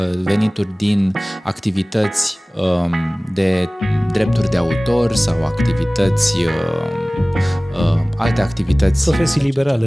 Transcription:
0.26 0.48 E3 medium
0.26 0.48 A#3 medium
0.26 0.48 C#4 medium
0.26 0.49 F#4 medium
1.15 1.36 E3 medium
1.15 1.37 A#3 medium
1.15 1.37 C#4 loud
1.15 1.37 F#4 loud
2.03 2.25 G#3 medium
2.03 2.25 B3 medium
2.03 2.25 E4 medium
2.03 2.26 G#4 medium
2.29 muted clean electric guitar stroke soft
2.92 3.14 G#3 medium
2.92 3.14 B3 medium
2.92 3.14 E4 medium
2.92 3.14 G#4 medium
3.38 4.29 F#4 loud
3.81 4.20 G#1 medium
3.81 4.08 G#2 medium
3.81 4.02 F#3 medium
3.81 4.03 B3 medium
3.81 4.03 D#4 medium
3.81 4.03 G#4 loud
4.26 4.65 A#1 medium
4.26 4.52 A#2 medium
4.26 5.17 C#5 loud
4.70 5.09 B1 medium
4.70 4.97 B2 medium
4.70 4.91 F#3 medium
4.70 4.91 B3 loud
4.70 4.92 D#4 medium
4.70 4.92 G#4 loud
5.14 5.53 G#1 loud
5.14 5.41 G#2 medium
5.14 6.50 B4 loud
5.58 5.81 A#1 loud
5.58 5.74 A#2 medium
5.58 5.79 F#3 medium
5.58 5.80 B3 medium
5.58 5.80 D#4 medium
5.58 5.80 G#4 medium
6.02 6.42 G#1 loud
6.02 6.29 G#2 medium
6.28 muted clean electric guitar stroke soft
6.47 6.68 F#3 medium
6.47 6.68 B3 medium
6.47 6.69 D#4 medium
6.47 6.69 G#4 loud
6.47 8.25 A#4 loud
7.17 7.34 F#1 medium
7.17 7.28 F#2 medium
7.35 7.74 F#1 medium
7.35 7.62 F#2 medium
7.35 7.56 E3 medium
7.35 7.57 A#3 medium
7.35 7.57 C#4 loud
7.35 7.57 F#4 medium
7.79 8.02 G#1 loud
7.79 7.95 G#2 medium
8.24 8.63 A#1 medium
8.24 8.51 A#2 medium
8.24 8.45 E3 medium
8.24 8.46 A#3 medium
8.24 8.46 C#4 medium
8.24 8.46 F#4 medium
8.68 9.07 C#2 loud
8.68 8.95 C#3 medium
9.12 9.35 B1 medium
9.12 9.28 B2 medium
9.12 9.34 G#3 medium
9.12 9.34 B3 medium
9.12 9.34 E4 medium
9.12 9.35 G#4 medium

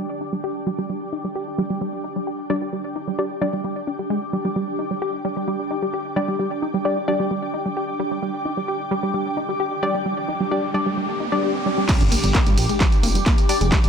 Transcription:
0.00 13.89 D4 medium
0.00 13.89 G4 medium
0.00 13.89 G5 medium
0.00 13.89 D6 medium
0.21 0.27 D#4 medium
0.33 0.36 G3 medium
0.44 0.52 G4 medium
0.67 0.70 G3 loud
0.79 0.86 G3 medium
0.90 0.98 G3 medium
1.13 1.18 D#4 medium
1.24 1.28 G3 medium
1.35 1.44 G4 medium
1.58 1.62 G3 loud
1.70 1.78 G3 medium
1.81 1.90 G3 medium
2.04 2.10 D#4 medium
2.16 2.19 G3 medium
2.27 2.35 G4 medium
2.50 2.64 G3 medium
2.50 2.53 G3 loud
2.50 2.64 D4 medium
2.50 2.64 D5 loud
2.62 2.70 G3 medium
2.73 2.81 G3 medium
2.96 3.01 D#4 medium
3.08 3.11 G3 medium
3.19 3.32 G3 medium
3.19 3.32 D4 medium
3.19 3.27 G4 medium
3.19 3.32 D5 medium
3.41 3.55 G3 medium
3.41 3.45 G3 loud
3.41 3.55 D4 medium
3.41 3.55 D5 loud
3.53 3.61 G3 medium
3.64 3.73 G3 medium
3.87 3.91 D4 medium
3.99 4.02 G3 medium
4.10 4.19 G#3 medium
4.33 4.36 G3 medium
4.45 4.48 G3 medium
4.56 4.64 G3 medium
4.79 4.85 D#4 medium
4.91 4.94 G3 medium
5.02 5.10 G4 medium
5.25 5.28 G3 medium
5.37 5.44 G3 medium
5.48 5.56 G3 medium
5.71 5.76 D#4 medium
5.83 5.86 G3 medium
5.94 6.02 G4 medium
6.16 6.30 G3 medium
6.16 6.20 G3 loud
6.16 6.30 D4 medium
6.16 6.30 D5 loud
6.28 6.36 G3 medium
6.39 6.48 G3 medium
6.62 6.68 D#4 medium
6.74 6.77 G3 medium
6.85 6.99 G3 medium
6.85 6.99 D4 medium
6.85 6.94 G4 medium
6.85 6.99 D5 medium
7.08 7.22 G3 medium
7.08 7.11 G3 loud
7.08 7.22 D4 medium
7.08 7.22 D5 loud
7.20 7.28 G3 medium
7.31 7.39 G3 medium
7.54 7.59 D#4 medium
7.66 7.69 G3 medium
7.77 7.85 G4 medium
8.00 8.03 G3 loud
8.11 8.19 G3 medium
8.22 8.31 G3 medium
8.22 riser medium
8.45 8.51 D#4 medium
8.57 8.60 G3 medium
8.68 8.77 G4 medium
8.91 8.95 G3 loud
9.03 9.11 G3 medium
9.14 9.23 G3 medium
9.37 9.43 D#4 medium
9.49 9.52 G3 medium
9.60 9.68 G4 medium
9.83 9.86 G3 loud
9.83 9.96 G3 medium
9.83 9.96 D4 medium
9.83 9.96 D5 loud
9.95 10.02 G3 medium
10.06 10.14 G3 medium
10.29 10.34 D#4 medium
10.40 10.44 G3 medium
10.51 10.65 G3 medium
10.51 10.65 D4 medium
10.51 10.60 G4 medium
10.51 10.65 D5 medium
10.74 10.78 G3 loud
10.74 10.88 G3 medium
10.74 10.88 D4 medium
10.74 10.88 D5 loud
10.86 10.94 G3 medium
10.97 11.06 G3 medium
11.20 11.26 D#4 medium
11.32 11.53 G3 medium
11.32 11.35 G3 medium
11.32 11.53 D4 medium
11.32 11.53 D5 loud
11.43 11.52 G4 medium
11.66 11.69 G3 loud
11.78 11.86 G3 medium
11.89 11.95 G3 loud
11.89 kick loud
11.89 clap loud
11.89 closed hi-hat loud
11.89 crash loud
11.89 ride medium
11.89 tambourine soft
11.89 impact medium
12.01 12.09 G1 loud
12.01 closed hi-hat medium
12.01 tambourine soft
12.12 12.15 A#3 loud
12.12 open hi-hat loud
12.12 ride medium
12.12 tambourine medium
12.24 12.31 G1 medium
12.24 12.31 G3 medium
12.24 closed hi-hat medium
12.24 tambourine soft
12.35 12.43 A#3 medium
12.35 kick loud
12.35 clap loud
12.35 closed hi-hat loud
12.35 ride medium
12.35 tambourine soft
12.46 12.54 G2 medium
12.46 closed hi-hat medium
12.46 tambourine soft
12.58 12.66 A#1 loud
12.58 12.66 G4 medium
12.58 open hi-hat loud
12.58 ride medium
12.58 tambourine medium
12.69 12.77 G#3 medium
12.69 closed hi-hat medium
12.69 tambourine soft
12.80 12.86 G3 loud
12.80 kick loud
12.80 clap loud
12.80 closed hi-hat loud
12.80 ride medium
12.80 tambourine soft
12.92 closed hi-hat medium
12.92 tambourine soft
13.03 13.20 F1 medium
13.03 13.07 A#3 loud
13.03 open hi-hat loud
13.03 ride medium
13.03 tambourine medium
13.15 13.23 G3 medium
13.15 closed hi-hat medium
13.15 tambourine soft
13.26 13.35 A#3 medium
13.26 kick loud
13.26 clap loud
13.26 closed hi-hat loud
13.26 ride medium
13.26 tambourine soft
13.38 closed hi-hat medium
13.38 tambourine soft
13.49 13.63 G3 medium
13.49 13.63 D4 medium
13.49 13.58 G4 medium
13.49 13.63 D5 loud
13.49 open hi-hat loud
13.49 ride medium
13.49 tambourine medium
13.61 13.77 F1 loud
13.61 13.69 G#3 medium
13.61 closed hi-hat medium
13.61 tambourine soft
13.72 13.78 G3 loud
13.72 kick loud
13.72 clap loud
13.72 closed hi-hat loud
13.72 ride medium
13.72 tambourine soft
13.84 13.89 G1 loud
13.84 closed hi-hat medium
13.84 tambourine soft

